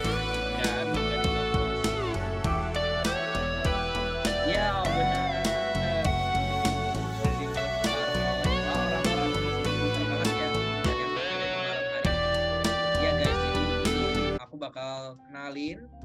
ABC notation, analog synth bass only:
X:1
M:4/4
L:1/16
Q:1/4=100
K:Edor
V:1 name="Analog synth bass" clef=bass
A,,,4- A,,, z A,,,2 A,,,2 A,,,2 A,,,2 F,,,2 | E,,,4- E,,, z E,,,2 E,,,2 E,,,2 E,,,2 E,,,2 | F,,,4- F,,, z F,,,2 F,,,2 F,,,2 F,,,2 A,,,2 | B,,,4- B,,, z B,,,2 B,,,2 B,,,2 B,,,2 G,,,2 |
A,,,4- A,,, z A,,,2 z8 | E,,,4- E,,, z E,,,2 E,,,2 E,,,2 E,,,2 E,,,2 |]